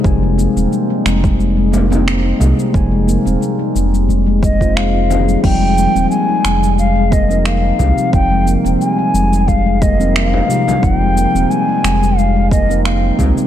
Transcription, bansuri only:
4.43 4.77 D#5 loud
4.76 5.43 F5 medium
5.44 6.07 G5 loud
6.10 6.74 G#5 loud
6.79 7.14 F5 loud
7.12 7.47 D#5 loud
7.46 8.13 F5 loud
8.14 8.52 G5 loud
8.81 9.49 G#5 loud
9.48 9.83 F5 loud
9.82 10.17 D#5 loud
10.15 10.26 E5 loud
10.26 10.85 F5 loud
10.83 10.96 F#5 loud
10.96 11.52 G5 loud
11.50 12.19 G#5 loud
12.18 12.51 F5 loud
12.52 12.83 D#5 loud
12.85 13.23 F5 medium

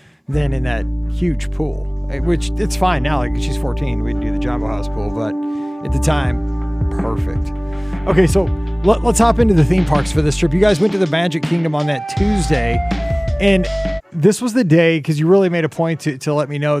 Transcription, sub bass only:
0.33 1.22 A1 medium
1.27 2.14 G1 medium
2.18 3.25 A1 medium
3.29 4.18 A1 medium
4.23 5.10 G1 medium
5.88 6.21 C2 medium
6.25 7.15 A1 medium
7.19 8.07 G1 medium
8.11 9.18 A1 medium
9.22 10.11 A1 medium
10.15 10.69 G1 medium
12.17 13.07 A1 medium
13.11 13.99 G1 medium

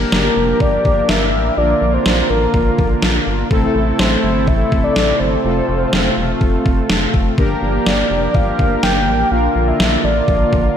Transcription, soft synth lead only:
0.12 0.62 A#4 medium
0.61 1.11 D5 loud
1.09 1.59 E5 loud
1.57 1.95 D5 loud
1.94 2.31 C5 loud
2.30 3.27 A#4 medium
3.99 4.49 C5 loud
4.47 4.85 E5 loud
4.84 5.21 D5 loud
5.20 6.65 C5 loud
7.86 8.36 D5 medium
8.35 8.82 F5 loud
8.83 9.33 G5 loud
9.31 9.69 F5 loud
9.68 10.06 E5 loud
10.04 10.77 D5 medium

